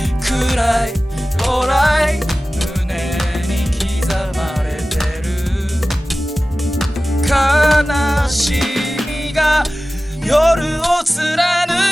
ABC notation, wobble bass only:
X:1
M:4/4
L:1/16
Q:"Swing 16ths" 1/4=133
K:Gmix
V:1 name="Wobble bass" clef=bass
G,,,3 D,,3 G,,, z2 G,,,2 G,,2 C,,3 | C,,3 G,,,3 C,, z2 C,,2 C,,2 C,,3 | C,,3 G,,,3 C,, z2 C,,2 C,,2 C,,3 | D,,3 A,,,3 D,, z2 D,,2 D,,2 D,,3 |
D,,3 A,,,3 D,,3 C,,2 D,, z4 | G,,,16 |]